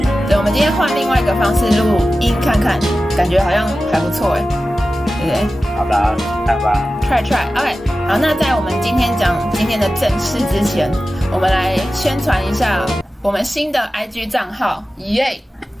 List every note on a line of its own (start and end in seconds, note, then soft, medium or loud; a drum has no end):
0.00 0.26 G#1 medium
0.00 1.13 C#3 medium
0.00 1.13 F3 medium
0.00 1.13 G#3 medium
0.00 0.58 G#3 medium
0.00 3.34 A#3 medium
0.00 1.13 F4 medium
0.00 kick medium
0.00 closed hi-hat medium
0.04 0.60 C#4 medium
0.04 0.49 C#4 loud
0.04 0.60 F4 medium
0.04 0.60 C5 medium
0.31 0.76 A#1 loud
0.31 0.45 A#4 medium
0.31 kick loud
0.31 closed hi-hat medium
0.46 0.87 D#4 medium
0.46 closed hi-hat medium
0.58 1.15 G#3 medium
0.58 1.16 C#4 medium
0.58 1.18 F4 medium
0.58 1.16 C5 medium
0.58 snare loud
0.58 tambourine medium
0.74 closed hi-hat soft
0.88 2.80 F4 medium
0.88 1.02 G#4 medium
0.88 closed hi-hat medium
1.02 closed hi-hat medium
1.13 1.60 C#2 loud
1.13 2.25 C#3 medium
1.13 3.36 C#3 medium
1.13 3.36 F3 medium
1.13 2.27 F3 medium
1.13 2.28 A#3 medium
1.13 3.36 D#4 loud
1.13 kick loud
1.13 closed hi-hat medium
1.18 2.28 D#4 medium
1.29 1.43 A#4 medium
1.44 closed hi-hat medium
1.57 1.71 C#5 medium
1.57 kick loud
1.57 closed hi-hat medium
1.70 1.93 D#2 medium
1.70 1.98 A#4 medium
1.70 snare loud
1.70 tambourine medium
1.99 2.21 C#2 medium
1.99 2.13 G#4 medium
1.99 kick medium
1.99 closed hi-hat medium
2.12 closed hi-hat medium
2.26 2.49 C2 medium
2.26 2.81 C#3 medium
2.26 2.83 F3 medium
2.26 2.84 A#3 medium
2.26 2.84 D#4 medium
2.26 kick medium
2.26 closed hi-hat medium
2.41 closed hi-hat soft
2.54 2.77 C#2 medium
2.54 2.68 A#4 medium
2.54 kick medium
2.54 closed hi-hat medium
2.69 closed hi-hat medium
2.81 3.05 D#2 medium
2.81 3.37 C#3 medium
2.81 3.39 F3 medium
2.81 3.40 A#3 medium
2.81 3.22 G#4 medium
2.81 snare loud
2.81 tambourine medium
2.86 3.40 D#4 medium
2.97 closed hi-hat soft
3.10 3.33 C2 medium
3.10 closed hi-hat medium
3.25 closed hi-hat medium
3.38 3.83 C#2 medium
3.38 3.66 C#3 medium
3.38 3.67 G#3 medium
3.38 3.66 A#3 medium
3.38 3.68 F4 medium
3.38 3.65 F4 medium
3.38 kick loud
3.38 closed hi-hat medium
3.53 3.66 A#4 medium
3.66 4.50 G#3 soft
3.66 4.51 A#3 soft
3.66 4.20 D#4 medium
3.66 4.52 F4 soft
3.66 closed hi-hat medium
3.80 3.93 C#5 medium
3.80 closed hi-hat soft
3.93 4.17 G#1 medium
3.93 4.20 A#4 medium
3.93 snare loud
4.22 4.45 C#2 medium
4.22 4.79 F4 medium
4.22 4.35 G#4 medium
4.22 closed hi-hat medium
4.36 closed hi-hat soft
4.50 5.04 C#3 soft
4.50 4.73 C#3 medium
4.50 5.05 G#3 soft
4.50 5.07 A#3 medium
4.50 5.08 F4 medium
4.50 kick medium
4.50 closed hi-hat medium
4.78 5.23 C#2 medium
4.78 5.08 F4 medium
4.78 4.91 A#4 medium
4.78 kick medium
4.78 closed hi-hat medium
4.93 closed hi-hat medium
5.05 5.60 C#3 medium
5.05 5.61 G#3 medium
5.05 5.63 A#3 medium
5.05 5.63 F4 medium
5.05 snare medium
5.09 5.36 G#4 medium
5.22 closed hi-hat soft
5.34 5.56 C2 medium
5.34 5.44 F#4 medium
5.34 5.47 G#4 medium
5.34 closed hi-hat medium
5.49 closed hi-hat soft
5.62 6.04 C#2 medium
5.62 5.90 C#3 medium
5.62 5.90 G#3 medium
5.62 5.90 A#3 medium
5.62 5.88 F4 medium
5.62 5.92 F4 medium
5.62 kick loud
5.62 closed hi-hat medium
5.76 5.90 A#4 medium
5.76 closed hi-hat soft
5.89 6.74 G#3 soft
5.89 6.75 A#3 soft
5.89 6.76 F4 soft
5.89 closed hi-hat medium
5.93 6.20 D#4 medium
6.04 6.37 D#2 medium
6.04 6.17 C#5 medium
6.04 kick medium
6.04 closed hi-hat soft
6.18 6.48 F4 medium
6.18 6.45 A#4 medium
6.18 snare loud
6.33 closed hi-hat soft
6.46 6.68 C#2 medium
6.46 6.59 G#4 medium
6.46 7.55 G#4 medium
6.46 kick medium
6.46 closed hi-hat medium
6.60 closed hi-hat soft
6.73 7.27 C#3 medium
6.73 6.96 C#3 medium
6.73 7.29 G#3 medium
6.73 7.30 A#3 medium
6.73 7.32 F4 medium
6.73 kick medium
6.73 closed hi-hat medium
7.02 7.58 C#2 medium
7.02 7.15 A#4 medium
7.02 kick medium
7.02 closed hi-hat medium
7.17 closed hi-hat soft
7.29 7.85 C#3 medium
7.29 7.86 G#3 medium
7.29 7.88 A#3 medium
7.29 7.87 F4 medium
7.29 7.69 G#4 medium
7.29 snare medium
7.58 7.80 F1 medium
7.58 closed hi-hat medium
7.73 closed hi-hat soft
7.84 8.31 F#1 medium
7.84 8.97 F#2 medium
7.84 8.96 C#3 medium
7.84 8.98 F3 medium
7.84 kick loud
7.84 closed hi-hat medium
7.88 8.99 A#3 medium
7.88 9.00 C#4 medium
7.88 8.16 F4 medium
7.99 8.13 A#4 medium
8.16 8.72 D#4 medium
8.16 closed hi-hat medium
8.27 8.41 C#5 medium
8.27 closed hi-hat soft
8.41 8.64 C#2 medium
8.41 8.68 A#4 medium
8.41 snare loud
8.57 closed hi-hat soft
8.69 8.92 F#2 medium
8.69 9.27 F4 medium
8.69 8.83 G#4 medium
8.69 closed hi-hat medium
8.83 closed hi-hat soft
8.97 9.27 F#2 medium
8.97 9.51 C#3 medium
8.97 9.53 F3 medium
8.97 9.55 A#3 medium
8.97 9.56 C#4 medium
8.97 kick medium
8.97 closed hi-hat medium
9.12 closed hi-hat soft
9.25 9.70 F#1 medium
9.25 9.53 F4 medium
9.25 9.39 A#4 medium
9.25 kick medium
9.25 closed hi-hat medium
9.40 closed hi-hat soft
9.53 10.08 C#3 medium
9.53 10.10 F3 medium
9.53 10.10 A#3 medium
9.53 10.11 C#4 medium
9.53 9.83 G#4 medium
9.53 snare medium
9.81 10.04 F1 medium
9.81 10.11 F#4 medium
9.81 9.94 G#4 medium
9.81 closed hi-hat medium
9.96 closed hi-hat soft
10.09 10.43 F#1 medium
10.09 10.37 F#2 medium
10.09 10.37 C#3 medium
10.09 10.38 F3 medium
10.09 10.38 A#3 medium
10.09 10.36 C#4 medium
10.09 10.25 F4 medium
10.09 kick loud
10.09 closed hi-hat medium
10.23 10.39 D#4 medium
10.23 10.37 A#4 medium
10.23 closed hi-hat soft
10.37 11.22 F3 soft
10.37 11.23 A#3 soft
10.37 11.24 C#4 soft
10.37 12.02 C#4 medium
10.37 closed hi-hat medium
10.50 10.85 G#1 medium
10.50 10.64 A#4 medium
10.50 kick medium
10.50 snare soft
10.50 closed hi-hat soft
10.64 10.93 F#4 medium
10.64 snare loud
10.93 11.15 F#1 medium
10.93 11.06 G#4 medium
10.93 kick medium
10.93 closed hi-hat medium
11.07 closed hi-hat soft
11.21 11.44 F#2 medium
11.21 11.75 C#3 medium
11.21 12.33 F3 medium
11.21 11.78 A#3 medium
11.21 11.79 C#4 medium
11.21 kick medium
11.21 closed hi-hat medium
11.48 11.77 F#1 medium
11.48 11.62 F4 medium
11.48 kick medium
11.48 closed hi-hat medium
11.64 closed hi-hat soft
11.76 11.99 A#1 medium
11.76 12.31 C#3 medium
11.76 12.35 A#3 medium
11.76 12.36 C#4 medium
11.76 12.17 F#4 medium
11.76 snare loud
12.04 12.27 G#1 medium
12.04 closed hi-hat medium
12.19 closed hi-hat soft
12.32 12.78 C#2 medium
12.32 13.01 C#3 medium
12.32 13.01 G#3 medium
12.32 13.01 A#3 medium
12.32 kick loud
12.32 closed hi-hat medium
12.37 13.01 F4 medium
12.47 12.60 A#4 medium
12.62 closed hi-hat medium
12.74 12.87 C#5 medium
12.87 13.01 D#2 medium
12.87 13.01 F4 medium
12.87 13.01 A#4 medium
12.87 snare loud
12.87 closed hi-hat medium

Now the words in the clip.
对，我们今天换另外一个方式录音看看，感觉好像还不错哎，对不对？好的，看吧。？Try try，OK，好，那在我们今天讲今天的正事之前，我们来宣传一下我们新的 IG 账号，耶，